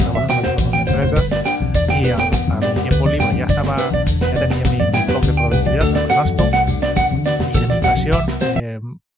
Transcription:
Already playing: fingered electric bass A1, nylon-string guitar G3 C4 E4
0.00 nylon-string guitar G2, kick, snare, high conga, maracas
0.15 fingered electric bass C3, clean electric guitar E5, high conga
0.29 nylon-string guitar F#4, clean electric guitar G5, snare, maracas
0.43 clean electric guitar C5, snare, low conga, low agogo
0.58 fingered electric bass A1, nylon-string guitar B2, kick, high conga, maracas
0.73 clean electric guitar G5, snare, high conga
0.87 fingered electric bass G1, nylon-string guitar A2, clean electric guitar C5, low conga, low agogo, maracas
1.02 clean electric guitar C5, low conga
1.16 fingered electric bass G1, nylon-string guitar G2, clean electric guitar B4, kick, maracas
1.31 clean electric guitar D5, snare
1.45 nylon-string guitar D4, clean electric guitar G5, snare, low agogo, maracas
1.60 fingered electric bass B1, high conga
1.74 fingered electric bass E1, nylon-string guitar D3, clean electric guitar D5, kick, snare, maracas
1.88 clean electric guitar G5, snare, low agogo
2.04 nylon-string guitar B3, clean electric guitar B4, low conga, maracas
2.18 clean electric guitar G5, snare
2.32 nylon-string guitar G2, muted clean electric guitar stroke, kick, snare, high conga, low agogo, maracas
2.47 fingered electric bass G2, high conga
2.62 nylon-string guitar G4, clean electric guitar D5, snare
2.76 snare, low conga, low agogo
2.91 fingered electric bass D2, nylon-string guitar D3 D4, clean electric guitar B4, kick, maracas
3.05 clean electric guitar D5, high conga
3.19 fingered electric bass G2, nylon-string guitar G4, clean electric guitar G5, snare, low conga, low agogo, maracas
3.33 high conga
3.49 fingered electric bass G1, nylon-string guitar G2, clean electric guitar D5, kick, maracas
3.64 snare
3.77 nylon-string guitar D4, clean electric guitar B4, snare, low agogo, maracas
3.91 fingered electric bass B1, clean electric guitar D5, high conga
4.07 fingered electric bass E1, nylon-string guitar D3, kick, maracas
4.21 clean electric guitar B4, snare, low agogo
4.35 nylon-string guitar B3, clean electric guitar D5, low conga, maracas
4.50 muted clean electric guitar stroke, snare
4.65 nylon-string guitar G2, kick, snare, high conga, low agogo, maracas
4.79 fingered electric bass G2, clean electric guitar D5, high conga
4.94 nylon-string guitar E4, clean electric guitar G5, snare, maracas
5.08 nylon-string guitar G4, clean electric guitar B4, snare, low conga, low agogo
5.23 fingered electric bass D2, nylon-string guitar D3 D4, kick, maracas
5.37 clean electric guitar G5
5.51 fingered electric bass C2, nylon-string guitar G4, clean electric guitar B4, low conga, low agogo, maracas
5.66 clean electric guitar D5, high conga
5.80 fingered electric bass D2, nylon-string guitar D3 A3 D4 F#4, clean electric guitar A4, kick, maracas
5.95 clean electric guitar D5, snare
6.09 nylon-string guitar F#4, clean electric guitar F#5, snare, low agogo, maracas
6.25 fingered electric bass F#2, high conga
6.38 fingered electric bass C2, nylon-string guitar A3, clean electric guitar D5, kick, maracas
6.53 clean electric guitar F#5, snare, low agogo
6.67 nylon-string guitar D4, low conga, maracas
6.82 clean electric guitar D5, snare
6.96 nylon-string guitar A2, clean electric guitar F#5, kick, snare, high conga, low agogo, maracas
7.11 fingered electric bass D3, high conga
7.26 nylon-string guitar F#4, clean electric guitar D5, snare, maracas
7.39 snare, low conga, low agogo
7.54 fingered electric bass A1, nylon-string guitar A3 F#4, clean electric guitar A4, kick, maracas
7.68 clean electric guitar D5, snare, high conga
7.82 fingered electric bass B1, nylon-string guitar F#4, clean electric guitar F#5, snare, low conga, low agogo, maracas
7.97 high conga
8.12 fingered electric bass C2, nylon-string guitar C3, clean electric guitar E5, kick, maracas
8.28 snare
8.40 nylon-string guitar C4, clean electric guitar C5, snare, low agogo, maracas
8.55 clean electric guitar E5, high conga

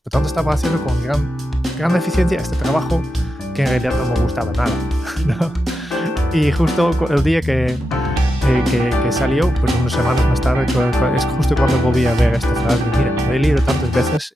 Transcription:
0.13 fingered electric bass C2, grand piano E3 A3 D4 G4 C5, kick, closed hi-hat
0.27 closed hi-hat
0.38 fingered electric bass B1, closed hi-hat
0.52 kick, closed hi-hat
0.63 fingered electric bass G2, grand piano E3 A3 D4 G4 B4, snare, closed hi-hat
0.77 closed hi-hat
0.88 kick, snare, open hi-hat
1.02 closed hi-hat
1.14 fingered electric bass C3, kick, closed hi-hat
1.39 closed hi-hat
1.53 kick
1.64 snare, closed hi-hat
1.88 grand piano E3 A3 D4 G4 C5, closed hi-hat
2.03 closed hi-hat
2.13 fingered electric bass C2, grand piano E3 A3 D4 G4 C5, kick, closed hi-hat
2.28 closed hi-hat
2.39 fingered electric bass A#1, closed hi-hat
2.53 kick, snare, closed hi-hat
2.63 fingered electric bass C3, grand piano E3 A3 D4 G4 D5, snare, closed hi-hat
2.79 closed hi-hat
2.90 kick, closed hi-hat
3.04 closed hi-hat
3.15 fingered electric bass A#1, kick, closed hi-hat
3.39 fingered electric bass G2, grand piano D5, closed hi-hat
3.55 snare
3.65 fingered electric bass C2, grand piano G5, snare, closed hi-hat
3.80 closed hi-hat
3.89 fingered electric bass A#1, grand piano E3 A3 D4 G4 C5, kick, open hi-hat
4.05 closed hi-hat
4.14 fingered electric bass F2, grand piano E3 A3 D4 G4 C5, kick, closed hi-hat
4.30 closed hi-hat
4.41 fingered electric bass E2, closed hi-hat
4.55 kick, snare, closed hi-hat
4.64 fingered electric bass C2, grand piano A3 D4 E4 G4 D5, snare, closed hi-hat
4.80 closed hi-hat
4.91 kick, open hi-hat
5.05 closed hi-hat
5.16 fingered electric bass F3, kick, closed hi-hat
5.42 closed hi-hat
5.55 kick
5.66 snare, closed hi-hat
5.90 grand piano E3 A3 D4 G4 C5, closed hi-hat
6.06 closed hi-hat
6.15 fingered electric bass F#2, grand piano F#3 B3 E4 A4 D5, kick, closed hi-hat
6.31 closed hi-hat
6.41 fingered electric bass E2, closed hi-hat
6.56 kick, closed hi-hat
6.66 grand piano F#3 B3 E4 A4 D5, fingered electric bass F#3, snare, closed hi-hat
6.81 closed hi-hat
6.92 kick, closed hi-hat
7.06 closed hi-hat
7.17 fingered electric bass F2, kick, closed hi-hat
7.41 fingered electric bass D#2, closed hi-hat
7.66 fingered electric bass D2, snare
7.81 high tom
7.91 fingered electric bass C2, grand piano D3 G3 C4 F4 A4, mid tom
8.05 floor tom
8.16 fingered electric bass C2, clean electric guitar E3 B3 D4 G4, kick, crash
8.30 muted clean electric guitar stroke
8.41 grand piano E3 A3 D4 G4 B4, muted clean electric guitar stroke, muted fingered electric bass stroke, kick, closed hi-hat
8.55 fingered electric bass C2, clean electric guitar B3 D4 G4
8.66 muted clean electric guitar stroke, snare, closed hi-hat
8.80 clean electric guitar B3 D4 G4
8.91 fingered electric bass G2, grand piano E3 A3 D4 G4 D5, kick, closed hi-hat
9.05 muted clean electric guitar stroke
9.16 fingered electric bass C2, clean electric guitar E3 B3 D4 G4, closed hi-hat
9.30 fingered electric bass C3, muted clean electric guitar stroke
9.42 kick, closed hi-hat
9.55 muted clean electric guitar stroke, kick
9.67 fingered electric bass E2, clean electric guitar E3 B3 D4 G4, snare, closed hi-hat
9.80 muted clean electric guitar stroke
9.91 grand piano E3 A3 D4 G4 B4, muted clean electric guitar stroke, open hi-hat
10.05 clean electric guitar B3 D4 G4
10.16 fingered electric bass C2, clean electric guitar E3 B3 D4 G4, grand piano E3 A3 D4 G4 B4, kick, closed hi-hat
10.30 muted clean electric guitar stroke
10.41 muted clean electric guitar stroke, kick, closed hi-hat
10.55 fingered electric bass C2, clean electric guitar B3 D4 G4
10.67 muted clean electric guitar stroke, snare, closed hi-hat
10.80 clean electric guitar B3 D4 G4
10.92 fingered electric bass G2, grand piano E3 A3 D4 G4 D5 A5, kick, closed hi-hat
11.06 muted clean electric guitar stroke
11.17 fingered electric bass C2, clean electric guitar E3 B3 D4 G4, grand piano G5, closed hi-hat
11.31 fingered electric bass C3, muted clean electric guitar stroke
11.43 grand piano G5, kick, closed hi-hat
11.56 grand piano E3 A3 D4 G4 B4, muted clean electric guitar stroke, kick
11.67 fingered electric bass E2, clean electric guitar E3 B3 D4 G4, grand piano E5, snare, closed hi-hat
11.81 muted clean electric guitar stroke
11.92 grand piano D5, muted clean electric guitar stroke, open hi-hat
12.06 clean electric guitar B3 D4 G4
12.17 fingered electric bass C2, clean electric guitar E3 B3 D4 G4, kick, closed hi-hat
12.31 muted clean electric guitar stroke, snare
12.42 grand piano E3 A3 D4 G4 B4, muted clean electric guitar stroke, kick, closed hi-hat
12.56 fingered electric bass C2, clean electric guitar B3 D4 G4, snare
12.67 muted clean electric guitar stroke, snare, closed hi-hat
12.81 clean electric guitar B3 D4 G4
12.92 fingered electric bass G2, grand piano E3 A3 D4 G4 D5, kick, closed hi-hat
13.06 muted clean electric guitar stroke
13.17 fingered electric bass C2, clean electric guitar E3 B3 D4 G4, closed hi-hat
13.31 fingered electric bass C3, muted clean electric guitar stroke
13.44 kick, closed hi-hat
13.56 muted clean electric guitar stroke, kick, snare
13.67 fingered electric bass E2, clean electric guitar E3 B3 D4 G4, snare, closed hi-hat
13.82 muted clean electric guitar stroke, snare
13.93 grand piano E3 A3 D4 G4 C5, muted clean electric guitar stroke, open hi-hat
14.07 clean electric guitar B3 D4 G4

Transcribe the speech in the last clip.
Por tanto, estaba haciendo con gran, gran eficiencia este trabajo que en realidad no me gustaba nada. ¿no? Y justo el día que, eh, que, que, salió, pues unas semanas más tarde, es justo cuando volví a ver esta frase y mira, lo he leído tantas veces